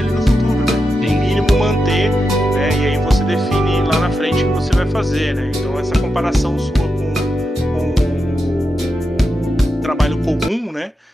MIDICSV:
0, 0, Header, 1, 7, 480
1, 0, Start_track
1, 0, Key_signature, 1, "major"
1, 0, Tempo, 811030
1, 881, Time_signature, 4, 2, 24, 8
1, 6204, End_track
2, 0, Start_track
2, 0, Title_t, "String machine"
2, 0, Program_c, 0, 50
2, 0, Note_on_c, 0, 69, 73
2, 0, Note_on_c, 0, 74, 71
2, 0, Note_on_c, 0, 78, 67
2, 0, Note_on_c, 0, 83, 84
2, 616, Note_off_c, 0, 69, 0
2, 645, Note_on_c, 0, 55, 82
2, 1581, Note_off_c, 0, 78, 0
2, 1604, Note_on_c, 0, 76, 80
2, 2777, Note_off_c, 0, 74, 0
2, 2782, Note_off_c, 0, 55, 0
2, 2783, Note_off_c, 0, 83, 0
2, 2791, Note_off_c, 0, 76, 0
2, 6204, End_track
3, 0, Start_track
3, 0, Title_t, "Clean electric guitar"
3, 0, Program_c, 1, 27
3, 1124, Note_on_c, 1, 69, 75
3, 1351, Note_off_c, 1, 69, 0
3, 1598, Note_on_c, 1, 69, 76
3, 1725, Note_off_c, 1, 69, 0
3, 2079, Note_on_c, 1, 67, 74
3, 2308, Note_off_c, 1, 67, 0
3, 6204, End_track
4, 0, Start_track
4, 0, Title_t, "Tonewheel organ"
4, 0, Program_c, 2, 16
4, 0, Note_on_c, 2, 59, 77
4, 0, Note_on_c, 2, 62, 69
4, 0, Note_on_c, 2, 66, 71
4, 0, Note_on_c, 2, 69, 75
4, 609, Note_off_c, 2, 59, 0
4, 614, Note_off_c, 2, 62, 0
4, 619, Note_off_c, 2, 66, 0
4, 626, Note_on_c, 2, 59, 78
4, 636, Note_on_c, 2, 62, 69
4, 644, Note_off_c, 2, 69, 0
4, 650, Note_on_c, 2, 78, 74
4, 656, Note_on_c, 2, 69, 81
4, 2771, Note_off_c, 2, 59, 0
4, 2775, Note_off_c, 2, 62, 0
4, 2782, Note_off_c, 2, 78, 0
4, 2785, Note_off_c, 2, 69, 0
4, 2788, Note_on_c, 2, 59, 62
4, 2797, Note_on_c, 2, 62, 62
4, 2809, Note_on_c, 2, 66, 61
4, 2819, Note_on_c, 2, 69, 73
4, 4692, Note_off_c, 2, 59, 0
4, 4696, Note_off_c, 2, 62, 0
4, 4699, Note_on_c, 2, 60, 69
4, 4703, Note_off_c, 2, 66, 0
4, 4707, Note_off_c, 2, 69, 0
4, 4710, Note_on_c, 2, 64, 63
4, 4719, Note_on_c, 2, 65, 62
4, 4730, Note_on_c, 2, 69, 72
4, 6204, Note_off_c, 2, 60, 0
4, 6204, Note_off_c, 2, 64, 0
4, 6204, Note_off_c, 2, 65, 0
4, 6204, Note_off_c, 2, 69, 0
4, 6204, End_track
5, 0, Start_track
5, 0, Title_t, "Steel-string acoustic guitar"
5, 0, Program_c, 3, 25
5, 0, Note_on_c, 3, 57, 61
5, 0, Note_on_c, 3, 62, 65
5, 61, Note_off_c, 3, 57, 0
5, 61, Note_on_c, 3, 66, 68
5, 65, Note_off_c, 3, 62, 0
5, 73, Note_on_c, 3, 62, 59
5, 85, Note_on_c, 3, 57, 52
5, 165, Note_off_c, 3, 66, 0
5, 167, Note_on_c, 3, 47, 71
5, 169, Note_off_c, 3, 57, 0
5, 171, Note_off_c, 3, 62, 0
5, 176, Note_on_c, 3, 57, 77
5, 184, Note_on_c, 3, 62, 66
5, 192, Note_on_c, 3, 66, 83
5, 287, Note_off_c, 3, 66, 0
5, 294, Note_on_c, 3, 66, 51
5, 296, Note_off_c, 3, 47, 0
5, 301, Note_off_c, 3, 57, 0
5, 302, Note_off_c, 3, 62, 0
5, 309, Note_on_c, 3, 62, 59
5, 316, Note_on_c, 3, 57, 49
5, 402, Note_off_c, 3, 66, 0
5, 404, Note_on_c, 3, 47, 82
5, 406, Note_off_c, 3, 57, 0
5, 409, Note_off_c, 3, 62, 0
5, 413, Note_on_c, 3, 57, 90
5, 419, Note_on_c, 3, 62, 89
5, 424, Note_on_c, 3, 66, 94
5, 638, Note_off_c, 3, 57, 0
5, 639, Note_off_c, 3, 62, 0
5, 640, Note_on_c, 3, 55, 63
5, 643, Note_off_c, 3, 47, 0
5, 646, Note_off_c, 3, 66, 0
5, 646, Note_on_c, 3, 62, 69
5, 653, Note_on_c, 3, 66, 69
5, 663, Note_on_c, 3, 71, 70
5, 767, Note_off_c, 3, 71, 0
5, 773, Note_off_c, 3, 55, 0
5, 774, Note_on_c, 3, 71, 52
5, 776, Note_off_c, 3, 62, 0
5, 779, Note_off_c, 3, 66, 0
5, 787, Note_on_c, 3, 66, 52
5, 798, Note_on_c, 3, 62, 40
5, 882, Note_off_c, 3, 71, 0
5, 885, Note_off_c, 3, 62, 0
5, 885, Note_on_c, 3, 55, 87
5, 887, Note_off_c, 3, 66, 0
5, 892, Note_on_c, 3, 62, 95
5, 894, Note_on_c, 3, 66, 93
5, 902, Note_on_c, 3, 71, 109
5, 1004, Note_off_c, 3, 71, 0
5, 1011, Note_on_c, 3, 71, 60
5, 1015, Note_off_c, 3, 55, 0
5, 1017, Note_off_c, 3, 66, 0
5, 1019, Note_off_c, 3, 62, 0
5, 1025, Note_on_c, 3, 66, 63
5, 1037, Note_on_c, 3, 62, 51
5, 1117, Note_off_c, 3, 62, 0
5, 1119, Note_on_c, 3, 55, 66
5, 1120, Note_off_c, 3, 71, 0
5, 1124, Note_on_c, 3, 62, 71
5, 1127, Note_off_c, 3, 66, 0
5, 1136, Note_on_c, 3, 66, 69
5, 1139, Note_on_c, 3, 71, 69
5, 1251, Note_off_c, 3, 71, 0
5, 1252, Note_off_c, 3, 55, 0
5, 1255, Note_off_c, 3, 62, 0
5, 1258, Note_on_c, 3, 71, 54
5, 1261, Note_off_c, 3, 66, 0
5, 1273, Note_on_c, 3, 66, 51
5, 1280, Note_on_c, 3, 62, 47
5, 1360, Note_on_c, 3, 55, 87
5, 1362, Note_off_c, 3, 62, 0
5, 1364, Note_off_c, 3, 71, 0
5, 1367, Note_off_c, 3, 66, 0
5, 1370, Note_on_c, 3, 62, 93
5, 1374, Note_on_c, 3, 66, 90
5, 1379, Note_on_c, 3, 71, 94
5, 1597, Note_off_c, 3, 55, 0
5, 1604, Note_on_c, 3, 55, 65
5, 1605, Note_off_c, 3, 62, 0
5, 1608, Note_off_c, 3, 66, 0
5, 1610, Note_off_c, 3, 71, 0
5, 1612, Note_on_c, 3, 62, 59
5, 1615, Note_on_c, 3, 66, 66
5, 1625, Note_on_c, 3, 71, 65
5, 1964, Note_off_c, 3, 71, 0
5, 1972, Note_on_c, 3, 71, 58
5, 1975, Note_off_c, 3, 55, 0
5, 1978, Note_off_c, 3, 66, 0
5, 1979, Note_off_c, 3, 62, 0
5, 1985, Note_on_c, 3, 66, 54
5, 1993, Note_on_c, 3, 62, 49
5, 2079, Note_off_c, 3, 62, 0
5, 2080, Note_off_c, 3, 71, 0
5, 2080, Note_on_c, 3, 55, 66
5, 2087, Note_off_c, 3, 66, 0
5, 2087, Note_on_c, 3, 62, 68
5, 2095, Note_on_c, 3, 66, 78
5, 2098, Note_on_c, 3, 71, 79
5, 2195, Note_off_c, 3, 71, 0
5, 2202, Note_on_c, 3, 71, 59
5, 2207, Note_off_c, 3, 66, 0
5, 2213, Note_off_c, 3, 55, 0
5, 2214, Note_on_c, 3, 66, 49
5, 2216, Note_off_c, 3, 62, 0
5, 2228, Note_on_c, 3, 62, 53
5, 2315, Note_off_c, 3, 62, 0
5, 2316, Note_off_c, 3, 71, 0
5, 2318, Note_on_c, 3, 55, 82
5, 2322, Note_off_c, 3, 66, 0
5, 2322, Note_on_c, 3, 62, 91
5, 2329, Note_on_c, 3, 66, 94
5, 2333, Note_on_c, 3, 71, 96
5, 2544, Note_off_c, 3, 55, 0
5, 2551, Note_on_c, 3, 55, 63
5, 2553, Note_off_c, 3, 62, 0
5, 2559, Note_off_c, 3, 66, 0
5, 2561, Note_on_c, 3, 62, 68
5, 2567, Note_off_c, 3, 71, 0
5, 2567, Note_on_c, 3, 66, 72
5, 2576, Note_on_c, 3, 71, 71
5, 2683, Note_off_c, 3, 71, 0
5, 2688, Note_off_c, 3, 55, 0
5, 2690, Note_on_c, 3, 71, 54
5, 2693, Note_off_c, 3, 62, 0
5, 2693, Note_off_c, 3, 66, 0
5, 2700, Note_on_c, 3, 66, 42
5, 2712, Note_on_c, 3, 62, 42
5, 2794, Note_off_c, 3, 62, 0
5, 2796, Note_on_c, 3, 55, 79
5, 2800, Note_off_c, 3, 66, 0
5, 2800, Note_off_c, 3, 71, 0
5, 2802, Note_on_c, 3, 62, 87
5, 2807, Note_on_c, 3, 66, 76
5, 2813, Note_on_c, 3, 71, 84
5, 3261, Note_off_c, 3, 55, 0
5, 3268, Note_on_c, 3, 55, 79
5, 3276, Note_off_c, 3, 62, 0
5, 3276, Note_off_c, 3, 66, 0
5, 3278, Note_on_c, 3, 62, 68
5, 3280, Note_off_c, 3, 71, 0
5, 3283, Note_on_c, 3, 66, 89
5, 3287, Note_on_c, 3, 71, 81
5, 3506, Note_off_c, 3, 55, 0
5, 3513, Note_on_c, 3, 55, 55
5, 3514, Note_off_c, 3, 62, 0
5, 3519, Note_off_c, 3, 66, 0
5, 3521, Note_on_c, 3, 62, 58
5, 3524, Note_off_c, 3, 71, 0
5, 3526, Note_on_c, 3, 66, 66
5, 3534, Note_on_c, 3, 71, 66
5, 3637, Note_off_c, 3, 71, 0
5, 3644, Note_on_c, 3, 71, 62
5, 3649, Note_off_c, 3, 66, 0
5, 3650, Note_off_c, 3, 55, 0
5, 3653, Note_off_c, 3, 62, 0
5, 3656, Note_on_c, 3, 66, 50
5, 3669, Note_on_c, 3, 62, 46
5, 3880, Note_off_c, 3, 71, 0
5, 3887, Note_on_c, 3, 71, 54
5, 3889, Note_off_c, 3, 66, 0
5, 3896, Note_on_c, 3, 66, 55
5, 3900, Note_off_c, 3, 62, 0
5, 3907, Note_on_c, 3, 62, 46
5, 3997, Note_on_c, 3, 55, 70
5, 3999, Note_off_c, 3, 71, 0
5, 4003, Note_off_c, 3, 62, 0
5, 4003, Note_off_c, 3, 66, 0
5, 4010, Note_on_c, 3, 62, 66
5, 4015, Note_on_c, 3, 66, 71
5, 4020, Note_on_c, 3, 71, 71
5, 4234, Note_off_c, 3, 55, 0
5, 4241, Note_on_c, 3, 55, 80
5, 4242, Note_off_c, 3, 62, 0
5, 4247, Note_off_c, 3, 66, 0
5, 4249, Note_on_c, 3, 62, 82
5, 4251, Note_off_c, 3, 71, 0
5, 4254, Note_on_c, 3, 66, 88
5, 4257, Note_on_c, 3, 71, 87
5, 4475, Note_off_c, 3, 55, 0
5, 4482, Note_off_c, 3, 62, 0
5, 4483, Note_on_c, 3, 55, 59
5, 4488, Note_off_c, 3, 66, 0
5, 4489, Note_on_c, 3, 62, 65
5, 4490, Note_off_c, 3, 71, 0
5, 4499, Note_on_c, 3, 66, 65
5, 4504, Note_on_c, 3, 71, 65
5, 4605, Note_off_c, 3, 71, 0
5, 4612, Note_on_c, 3, 71, 53
5, 4615, Note_off_c, 3, 55, 0
5, 4615, Note_off_c, 3, 66, 0
5, 4618, Note_off_c, 3, 62, 0
5, 4623, Note_on_c, 3, 66, 52
5, 4635, Note_on_c, 3, 62, 39
5, 4721, Note_off_c, 3, 71, 0
5, 4721, Note_on_c, 3, 53, 81
5, 4724, Note_off_c, 3, 62, 0
5, 4727, Note_off_c, 3, 66, 0
5, 4727, Note_on_c, 3, 60, 89
5, 4732, Note_on_c, 3, 62, 94
5, 4736, Note_on_c, 3, 69, 84
5, 5196, Note_off_c, 3, 53, 0
5, 5203, Note_on_c, 3, 53, 76
5, 5205, Note_off_c, 3, 60, 0
5, 5210, Note_off_c, 3, 69, 0
5, 5211, Note_on_c, 3, 60, 82
5, 5213, Note_off_c, 3, 62, 0
5, 5215, Note_on_c, 3, 62, 84
5, 5219, Note_on_c, 3, 69, 84
5, 5434, Note_off_c, 3, 53, 0
5, 5441, Note_on_c, 3, 53, 56
5, 5443, Note_off_c, 3, 60, 0
5, 5449, Note_off_c, 3, 62, 0
5, 5450, Note_on_c, 3, 60, 61
5, 5451, Note_off_c, 3, 69, 0
5, 5458, Note_on_c, 3, 62, 62
5, 5464, Note_on_c, 3, 69, 60
5, 5574, Note_off_c, 3, 53, 0
5, 5576, Note_off_c, 3, 69, 0
5, 5579, Note_off_c, 3, 60, 0
5, 5583, Note_off_c, 3, 62, 0
5, 5583, Note_on_c, 3, 69, 62
5, 5595, Note_on_c, 3, 62, 51
5, 5603, Note_on_c, 3, 60, 47
5, 5804, Note_off_c, 3, 69, 0
5, 5811, Note_on_c, 3, 69, 54
5, 5814, Note_off_c, 3, 62, 0
5, 5822, Note_on_c, 3, 62, 50
5, 5825, Note_off_c, 3, 60, 0
5, 5832, Note_on_c, 3, 60, 45
5, 5919, Note_off_c, 3, 60, 0
5, 5920, Note_on_c, 3, 53, 64
5, 5921, Note_off_c, 3, 69, 0
5, 5926, Note_off_c, 3, 62, 0
5, 5926, Note_on_c, 3, 60, 71
5, 5933, Note_on_c, 3, 62, 67
5, 5938, Note_on_c, 3, 69, 76
5, 6146, Note_off_c, 3, 53, 0
5, 6153, Note_off_c, 3, 60, 0
5, 6153, Note_on_c, 3, 53, 80
5, 6157, Note_off_c, 3, 62, 0
5, 6160, Note_on_c, 3, 60, 82
5, 6164, Note_off_c, 3, 69, 0
5, 6164, Note_on_c, 3, 62, 84
5, 6171, Note_on_c, 3, 69, 87
5, 6204, Note_off_c, 3, 53, 0
5, 6204, Note_off_c, 3, 60, 0
5, 6204, Note_off_c, 3, 62, 0
5, 6204, Note_off_c, 3, 69, 0
5, 6204, End_track
6, 0, Start_track
6, 0, Title_t, "Fingered electric bass"
6, 0, Program_c, 4, 33
6, 0, Note_on_c, 4, 30, 96
6, 112, Note_off_c, 4, 30, 0
6, 159, Note_on_c, 4, 35, 91
6, 544, Note_off_c, 4, 35, 0
6, 642, Note_on_c, 4, 31, 95
6, 834, Note_off_c, 4, 31, 0
6, 879, Note_on_c, 4, 31, 119
6, 1577, Note_off_c, 4, 31, 0
6, 1598, Note_on_c, 4, 31, 79
6, 1792, Note_off_c, 4, 31, 0
6, 1838, Note_on_c, 4, 43, 97
6, 2031, Note_off_c, 4, 43, 0
6, 2079, Note_on_c, 4, 31, 94
6, 2272, Note_off_c, 4, 31, 0
6, 2316, Note_on_c, 4, 33, 99
6, 2424, Note_off_c, 4, 33, 0
6, 2554, Note_on_c, 4, 30, 99
6, 2749, Note_off_c, 4, 30, 0
6, 2798, Note_on_c, 4, 31, 92
6, 3497, Note_off_c, 4, 31, 0
6, 3520, Note_on_c, 4, 35, 77
6, 3713, Note_off_c, 4, 35, 0
6, 3756, Note_on_c, 4, 38, 91
6, 3950, Note_off_c, 4, 38, 0
6, 3996, Note_on_c, 4, 31, 79
6, 4382, Note_off_c, 4, 31, 0
6, 4481, Note_on_c, 4, 28, 83
6, 4673, Note_off_c, 4, 28, 0
6, 4717, Note_on_c, 4, 29, 101
6, 5417, Note_off_c, 4, 29, 0
6, 5441, Note_on_c, 4, 33, 78
6, 5826, Note_off_c, 4, 33, 0
6, 5920, Note_on_c, 4, 33, 92
6, 6204, Note_off_c, 4, 33, 0
6, 6204, End_track
7, 0, Start_track
7, 0, Title_t, "Drums"
7, 52, Note_on_c, 9, 82, 59
7, 111, Note_off_c, 9, 82, 0
7, 156, Note_on_c, 9, 54, 46
7, 158, Note_on_c, 9, 42, 62
7, 158, Note_on_c, 9, 82, 60
7, 159, Note_on_c, 9, 36, 86
7, 215, Note_off_c, 9, 54, 0
7, 217, Note_off_c, 9, 42, 0
7, 217, Note_off_c, 9, 82, 0
7, 218, Note_off_c, 9, 36, 0
7, 289, Note_on_c, 9, 82, 51
7, 349, Note_off_c, 9, 82, 0
7, 396, Note_on_c, 9, 42, 73
7, 396, Note_on_c, 9, 54, 73
7, 396, Note_on_c, 9, 82, 75
7, 403, Note_on_c, 9, 37, 103
7, 455, Note_off_c, 9, 42, 0
7, 455, Note_off_c, 9, 54, 0
7, 455, Note_off_c, 9, 82, 0
7, 462, Note_off_c, 9, 37, 0
7, 532, Note_on_c, 9, 82, 53
7, 591, Note_off_c, 9, 82, 0
7, 635, Note_on_c, 9, 42, 55
7, 635, Note_on_c, 9, 82, 53
7, 642, Note_on_c, 9, 54, 31
7, 694, Note_off_c, 9, 42, 0
7, 694, Note_off_c, 9, 82, 0
7, 701, Note_off_c, 9, 54, 0
7, 770, Note_on_c, 9, 82, 53
7, 829, Note_off_c, 9, 82, 0
7, 880, Note_on_c, 9, 42, 74
7, 880, Note_on_c, 9, 82, 77
7, 881, Note_on_c, 9, 36, 112
7, 939, Note_off_c, 9, 42, 0
7, 939, Note_off_c, 9, 82, 0
7, 940, Note_off_c, 9, 36, 0
7, 1010, Note_on_c, 9, 82, 58
7, 1069, Note_off_c, 9, 82, 0
7, 1122, Note_on_c, 9, 42, 53
7, 1122, Note_on_c, 9, 54, 51
7, 1122, Note_on_c, 9, 82, 51
7, 1181, Note_off_c, 9, 42, 0
7, 1181, Note_off_c, 9, 82, 0
7, 1182, Note_off_c, 9, 54, 0
7, 1251, Note_on_c, 9, 82, 52
7, 1311, Note_off_c, 9, 82, 0
7, 1358, Note_on_c, 9, 42, 73
7, 1358, Note_on_c, 9, 54, 83
7, 1358, Note_on_c, 9, 82, 76
7, 1417, Note_off_c, 9, 42, 0
7, 1417, Note_off_c, 9, 82, 0
7, 1418, Note_off_c, 9, 54, 0
7, 1489, Note_on_c, 9, 82, 64
7, 1548, Note_off_c, 9, 82, 0
7, 1601, Note_on_c, 9, 42, 59
7, 1601, Note_on_c, 9, 82, 57
7, 1603, Note_on_c, 9, 54, 51
7, 1660, Note_off_c, 9, 42, 0
7, 1660, Note_off_c, 9, 82, 0
7, 1662, Note_off_c, 9, 54, 0
7, 1737, Note_on_c, 9, 82, 61
7, 1796, Note_off_c, 9, 82, 0
7, 1838, Note_on_c, 9, 54, 51
7, 1839, Note_on_c, 9, 36, 85
7, 1841, Note_on_c, 9, 42, 71
7, 1841, Note_on_c, 9, 82, 74
7, 1898, Note_off_c, 9, 36, 0
7, 1898, Note_off_c, 9, 54, 0
7, 1900, Note_off_c, 9, 42, 0
7, 1900, Note_off_c, 9, 82, 0
7, 1975, Note_on_c, 9, 82, 58
7, 2035, Note_off_c, 9, 82, 0
7, 2073, Note_on_c, 9, 54, 43
7, 2082, Note_on_c, 9, 42, 60
7, 2082, Note_on_c, 9, 82, 60
7, 2132, Note_off_c, 9, 54, 0
7, 2141, Note_off_c, 9, 42, 0
7, 2141, Note_off_c, 9, 82, 0
7, 2214, Note_on_c, 9, 82, 55
7, 2273, Note_off_c, 9, 82, 0
7, 2318, Note_on_c, 9, 54, 79
7, 2319, Note_on_c, 9, 42, 76
7, 2319, Note_on_c, 9, 82, 70
7, 2327, Note_on_c, 9, 37, 94
7, 2377, Note_off_c, 9, 54, 0
7, 2378, Note_off_c, 9, 42, 0
7, 2378, Note_off_c, 9, 82, 0
7, 2386, Note_off_c, 9, 37, 0
7, 2452, Note_on_c, 9, 82, 49
7, 2512, Note_off_c, 9, 82, 0
7, 2557, Note_on_c, 9, 42, 58
7, 2557, Note_on_c, 9, 82, 60
7, 2562, Note_on_c, 9, 54, 30
7, 2616, Note_off_c, 9, 42, 0
7, 2616, Note_off_c, 9, 82, 0
7, 2621, Note_off_c, 9, 54, 0
7, 2690, Note_on_c, 9, 82, 53
7, 2749, Note_off_c, 9, 82, 0
7, 2795, Note_on_c, 9, 42, 72
7, 2795, Note_on_c, 9, 82, 65
7, 2798, Note_on_c, 9, 36, 99
7, 2855, Note_off_c, 9, 42, 0
7, 2855, Note_off_c, 9, 82, 0
7, 2857, Note_off_c, 9, 36, 0
7, 2926, Note_on_c, 9, 82, 44
7, 2986, Note_off_c, 9, 82, 0
7, 3039, Note_on_c, 9, 42, 48
7, 3039, Note_on_c, 9, 82, 51
7, 3042, Note_on_c, 9, 54, 45
7, 3098, Note_off_c, 9, 42, 0
7, 3098, Note_off_c, 9, 82, 0
7, 3101, Note_off_c, 9, 54, 0
7, 3165, Note_on_c, 9, 82, 47
7, 3224, Note_off_c, 9, 82, 0
7, 3274, Note_on_c, 9, 42, 69
7, 3274, Note_on_c, 9, 82, 65
7, 3277, Note_on_c, 9, 54, 66
7, 3333, Note_off_c, 9, 42, 0
7, 3333, Note_off_c, 9, 82, 0
7, 3337, Note_off_c, 9, 54, 0
7, 3406, Note_on_c, 9, 82, 50
7, 3465, Note_off_c, 9, 82, 0
7, 3516, Note_on_c, 9, 42, 52
7, 3516, Note_on_c, 9, 82, 49
7, 3519, Note_on_c, 9, 36, 83
7, 3521, Note_on_c, 9, 54, 43
7, 3527, Note_on_c, 9, 37, 92
7, 3575, Note_off_c, 9, 42, 0
7, 3575, Note_off_c, 9, 82, 0
7, 3578, Note_off_c, 9, 36, 0
7, 3580, Note_off_c, 9, 54, 0
7, 3586, Note_off_c, 9, 37, 0
7, 3652, Note_on_c, 9, 82, 54
7, 3711, Note_off_c, 9, 82, 0
7, 3756, Note_on_c, 9, 36, 77
7, 3756, Note_on_c, 9, 42, 72
7, 3756, Note_on_c, 9, 82, 69
7, 3760, Note_on_c, 9, 54, 46
7, 3815, Note_off_c, 9, 42, 0
7, 3815, Note_off_c, 9, 82, 0
7, 3816, Note_off_c, 9, 36, 0
7, 3819, Note_off_c, 9, 54, 0
7, 3890, Note_on_c, 9, 82, 52
7, 3949, Note_off_c, 9, 82, 0
7, 3996, Note_on_c, 9, 54, 45
7, 3998, Note_on_c, 9, 36, 81
7, 3999, Note_on_c, 9, 42, 56
7, 3999, Note_on_c, 9, 82, 54
7, 4055, Note_off_c, 9, 54, 0
7, 4057, Note_off_c, 9, 36, 0
7, 4058, Note_off_c, 9, 42, 0
7, 4058, Note_off_c, 9, 82, 0
7, 4128, Note_on_c, 9, 82, 50
7, 4187, Note_off_c, 9, 82, 0
7, 4231, Note_on_c, 9, 42, 70
7, 4231, Note_on_c, 9, 82, 71
7, 4236, Note_on_c, 9, 54, 64
7, 4238, Note_on_c, 9, 37, 91
7, 4290, Note_off_c, 9, 42, 0
7, 4290, Note_off_c, 9, 82, 0
7, 4295, Note_off_c, 9, 54, 0
7, 4298, Note_off_c, 9, 37, 0
7, 4369, Note_on_c, 9, 82, 47
7, 4429, Note_off_c, 9, 82, 0
7, 4471, Note_on_c, 9, 42, 52
7, 4471, Note_on_c, 9, 82, 55
7, 4479, Note_on_c, 9, 54, 29
7, 4530, Note_off_c, 9, 42, 0
7, 4530, Note_off_c, 9, 82, 0
7, 4538, Note_off_c, 9, 54, 0
7, 4608, Note_on_c, 9, 82, 49
7, 4667, Note_off_c, 9, 82, 0
7, 4714, Note_on_c, 9, 42, 65
7, 4714, Note_on_c, 9, 82, 67
7, 4718, Note_on_c, 9, 36, 106
7, 4727, Note_on_c, 9, 54, 30
7, 4773, Note_off_c, 9, 42, 0
7, 4773, Note_off_c, 9, 82, 0
7, 4777, Note_off_c, 9, 36, 0
7, 4786, Note_off_c, 9, 54, 0
7, 4844, Note_on_c, 9, 82, 47
7, 4904, Note_off_c, 9, 82, 0
7, 4959, Note_on_c, 9, 42, 48
7, 4959, Note_on_c, 9, 82, 46
7, 4960, Note_on_c, 9, 54, 43
7, 5018, Note_off_c, 9, 42, 0
7, 5018, Note_off_c, 9, 82, 0
7, 5019, Note_off_c, 9, 54, 0
7, 5090, Note_on_c, 9, 82, 44
7, 5149, Note_off_c, 9, 82, 0
7, 5197, Note_on_c, 9, 54, 65
7, 5201, Note_on_c, 9, 42, 70
7, 5201, Note_on_c, 9, 82, 66
7, 5256, Note_off_c, 9, 54, 0
7, 5261, Note_off_c, 9, 42, 0
7, 5261, Note_off_c, 9, 82, 0
7, 5332, Note_on_c, 9, 82, 55
7, 5391, Note_off_c, 9, 82, 0
7, 5442, Note_on_c, 9, 36, 94
7, 5442, Note_on_c, 9, 42, 54
7, 5442, Note_on_c, 9, 54, 44
7, 5442, Note_on_c, 9, 82, 53
7, 5501, Note_off_c, 9, 36, 0
7, 5501, Note_off_c, 9, 42, 0
7, 5501, Note_off_c, 9, 82, 0
7, 5502, Note_off_c, 9, 54, 0
7, 5581, Note_on_c, 9, 82, 57
7, 5640, Note_off_c, 9, 82, 0
7, 5677, Note_on_c, 9, 36, 81
7, 5679, Note_on_c, 9, 42, 68
7, 5679, Note_on_c, 9, 54, 47
7, 5679, Note_on_c, 9, 82, 73
7, 5736, Note_off_c, 9, 36, 0
7, 5738, Note_off_c, 9, 42, 0
7, 5738, Note_off_c, 9, 54, 0
7, 5738, Note_off_c, 9, 82, 0
7, 5815, Note_on_c, 9, 82, 54
7, 5875, Note_off_c, 9, 82, 0
7, 5915, Note_on_c, 9, 54, 44
7, 5920, Note_on_c, 9, 36, 89
7, 5924, Note_on_c, 9, 42, 57
7, 5924, Note_on_c, 9, 82, 53
7, 5974, Note_off_c, 9, 54, 0
7, 5979, Note_off_c, 9, 36, 0
7, 5983, Note_off_c, 9, 42, 0
7, 5983, Note_off_c, 9, 82, 0
7, 6053, Note_on_c, 9, 82, 48
7, 6112, Note_off_c, 9, 82, 0
7, 6153, Note_on_c, 9, 54, 67
7, 6162, Note_on_c, 9, 42, 71
7, 6162, Note_on_c, 9, 82, 72
7, 6169, Note_on_c, 9, 37, 100
7, 6204, Note_off_c, 9, 37, 0
7, 6204, Note_off_c, 9, 42, 0
7, 6204, Note_off_c, 9, 54, 0
7, 6204, Note_off_c, 9, 82, 0
7, 6204, End_track
0, 0, End_of_file